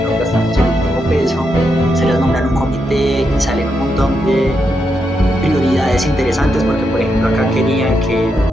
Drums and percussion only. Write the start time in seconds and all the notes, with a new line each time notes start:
0.32 taiko mid
0.56 taiko
2.27 taiko mid
2.52 taiko
3.25 taiko
3.98 taiko
4.46 taiko
5.20 taiko
5.93 taiko
6.42 taiko
7.15 taiko
7.88 taiko
8.37 taiko